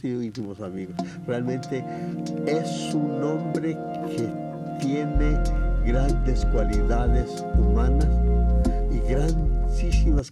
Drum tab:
HH |-x-x-x-x|-x-x-x-x|-x-x-x-x|-x-x-x-x|